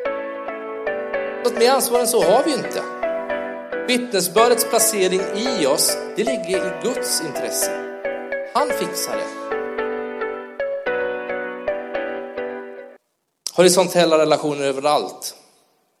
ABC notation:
X:1
M:4/4
L:1/16
Q:"Swing 16ths" 1/4=111
K:Amix
V:1 name="Synth pluck"
c z2 e z2 d z c z2 d z2 e z | d2 z B z2 e z d z2 B z4 | c z2 e z2 d z c z2 d z2 e z | d2 z B z2 e z d z2 c z c z B |
c z2 c z2 A z A z2 A z2 c z | B2 z c z2 d z c z2 B z4 |]
V:2 name="Grand piano"
[A,CEA]3 [A,CEA]3 [A,B,DG]2 [A,B,DG]3 [A,B,DG] z4 | [F,B,DF]3 [F,B,DF]3 [G,B,DE]2 [G,B,DE]2 z [G,B,DE] z4 | [A,CEA]3 [A,CEA]3 [B,DGA]2 [B,DGA]3 [B,DGA] z4 | [F,B,DFB]3 [F,B,DFB]3 [B,DEG]2 [B,DEG]2 z [B,DEG] z4 |
[A,CEA]3 [A,CEA]3 [B,DGA]2 [B,DGA]3 [B,DGA] z4 | [F,B,DFB]3 [F,B,DFB]3 [B,DEG]2 [B,DEG]2 z [B,DEG] z4 |]